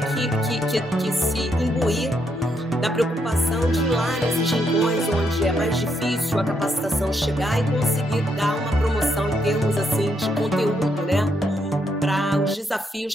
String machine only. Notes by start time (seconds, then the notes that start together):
Already playing: D3 D4 A4 F#5
1.52 E3
2.34 E4
2.93 B4
3.11 G5
6.32 D3
6.66 A4
6.95 D4
7.97 F#5
11.12 G3
11.81 B4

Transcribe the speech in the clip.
que, que, que, que se imbuir da preocupação de ir lá nesses rincões onde é mais difícil a capacitação chegar e conseguir dar uma promoção em termos assim de conteúdo, né, para os desafios